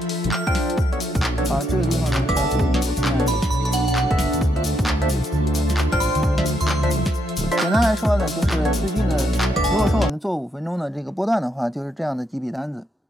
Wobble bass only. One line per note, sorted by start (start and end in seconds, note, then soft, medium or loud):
0.24 0.31 A1 medium
1.15 1.47 B1 loud
1.46 1.58 A1 medium
1.68 2.24 B1 medium
2.29 2.45 F#1 loud
2.51 2.92 B1 medium
2.97 3.29 B1 medium
3.28 3.39 A1 medium
3.50 4.06 B1 medium
4.11 4.27 F#1 loud
4.33 4.74 D2 medium
4.79 5.11 D2 medium
5.09 5.21 C2 medium
5.32 5.88 D2 medium
5.92 6.09 A1 loud
6.15 6.56 D2 medium
6.61 6.93 D2 loud
6.91 7.03 C2 medium
7.37 7.48 D1 loud
8.42 8.75 B1 loud
8.73 8.85 A1 medium
8.96 9.51 B1 medium
9.56 9.73 F#1 loud
9.79 10.10 B1 medium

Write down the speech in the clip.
好，这个地方呢是要做一笔空单的。简单来说呢，就是最近的，如果说我们做五分钟的这个波段的话，就是这样的几笔单子